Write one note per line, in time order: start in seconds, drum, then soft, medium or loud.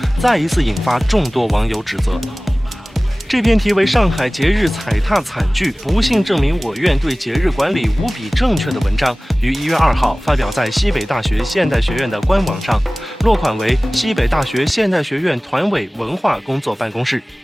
0.03 kick loud
0.03 snare loud
0.03 closed hi-hat medium
0.17 low conga medium
0.28 closed hi-hat medium
0.51 kick loud
0.51 closed hi-hat medium
0.51 high conga medium
0.66 snare soft
0.77 closed hi-hat medium
0.77 open hi-hat medium
0.77 low conga medium
0.91 closed hi-hat soft
1.01 kick loud
1.01 snare loud
1.01 closed hi-hat medium
1.15 snare soft
1.25 closed hi-hat medium
1.50 kick loud
1.50 closed hi-hat medium
1.74 closed hi-hat medium
1.88 closed hi-hat soft
1.99 kick loud
1.99 snare loud
1.99 closed hi-hat medium
2.13 high conga medium
2.23 closed hi-hat medium
2.23 high conga medium
2.37 closed hi-hat soft
2.47 kick loud
2.47 closed hi-hat medium
2.47 high conga medium
2.71 closed hi-hat medium
2.86 closed hi-hat soft
2.96 kick loud
2.96 snare loud
2.96 closed hi-hat medium
3.10 snare medium
3.20 closed hi-hat medium
3.44 kick loud
3.44 closed hi-hat medium
3.44 low conga medium
3.58 snare soft
3.69 closed hi-hat medium
3.83 high conga medium
3.94 kick loud
3.94 snare loud
3.94 closed hi-hat medium
4.08 low conga medium
4.18 closed hi-hat medium
4.42 kick loud
4.42 closed hi-hat medium
4.42 high conga medium
4.57 snare soft
4.67 closed hi-hat medium
4.67 open hi-hat medium
4.67 low conga medium
4.81 closed hi-hat soft
4.91 kick loud
4.91 snare loud
4.91 closed hi-hat medium
5.05 snare soft
5.16 closed hi-hat medium
5.40 kick loud
5.40 closed hi-hat medium
5.64 closed hi-hat medium
5.79 closed hi-hat soft
5.89 kick loud
5.89 snare loud
5.89 closed hi-hat medium
6.03 high conga medium
6.13 closed hi-hat medium
6.13 high conga medium
6.38 kick loud
6.38 closed hi-hat medium
6.38 high conga soft
6.62 closed hi-hat medium
6.76 closed hi-hat soft
6.86 kick loud
6.86 snare loud
6.86 closed hi-hat medium
7.00 snare medium
7.10 closed hi-hat medium
7.35 kick loud
7.35 closed hi-hat medium
7.35 low conga medium
7.49 snare soft
7.60 closed hi-hat medium
7.74 high conga medium
7.84 kick loud
7.84 snare loud
7.84 closed hi-hat medium
7.98 low conga medium
8.08 snare medium
8.08 closed hi-hat medium
8.22 snare soft
8.33 kick loud
8.33 closed hi-hat medium
8.33 high conga medium
8.57 closed hi-hat medium
8.57 low conga medium
8.71 snare soft
8.71 closed hi-hat soft
8.71 high conga medium
8.81 kick loud
8.81 snare loud
8.81 closed hi-hat medium
8.96 snare soft
9.06 closed hi-hat medium
9.30 kick loud
9.30 closed hi-hat medium
9.55 snare medium
9.55 closed hi-hat medium
9.61 snare medium
9.61 closed hi-hat medium
9.68 snare medium
9.68 closed hi-hat medium
9.74 snare medium
9.74 closed hi-hat medium
9.79 kick loud
9.79 closed hi-hat medium
9.93 kick medium
9.93 high conga medium
10.03 closed hi-hat medium
10.03 high conga medium
10.28 kick loud
10.28 closed hi-hat medium
10.28 crash medium
10.28 high conga medium
10.42 high bongo medium
10.52 closed hi-hat medium
10.66 closed hi-hat soft
10.77 kick loud
10.77 snare loud
10.77 closed hi-hat medium
10.91 snare medium
10.91 high bongo soft
11.01 closed hi-hat medium
11.25 kick loud
11.25 closed hi-hat medium
11.25 low conga medium
11.39 snare soft
11.39 high bongo medium
11.49 closed hi-hat medium
11.64 high conga medium
11.74 kick loud
11.74 snare loud
11.74 closed hi-hat medium
11.88 high bongo medium
11.88 low conga medium
11.99 closed hi-hat medium
12.23 kick loud
12.23 closed hi-hat medium
12.23 high conga medium
12.37 snare soft
12.37 high bongo soft
12.47 closed hi-hat loud
12.47 open hi-hat medium
12.47 low conga medium
12.61 closed hi-hat soft
12.71 kick loud
12.71 snare loud
12.71 closed hi-hat medium
12.86 snare soft
12.86 high bongo medium
12.96 closed hi-hat medium
13.21 kick loud
13.21 closed hi-hat medium
13.34 high bongo medium
13.45 closed hi-hat medium
13.59 closed hi-hat soft
13.69 kick loud
13.69 snare loud
13.69 closed hi-hat medium
13.83 high bongo soft
13.83 high conga medium
13.93 closed hi-hat medium
13.93 high conga medium
14.18 kick loud
14.18 closed hi-hat medium
14.18 high conga medium
14.32 high bongo medium
14.42 closed hi-hat medium
14.56 closed hi-hat soft
14.67 kick loud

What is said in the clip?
再一次引发众多网友指责。这篇题为《上海节日踩踏惨剧，不幸证明我院对节日管理无比正确》的文章，于一月二号发表在西北大学现代学院的官网上，落款为西北大学现代学院团委文化工作办公室。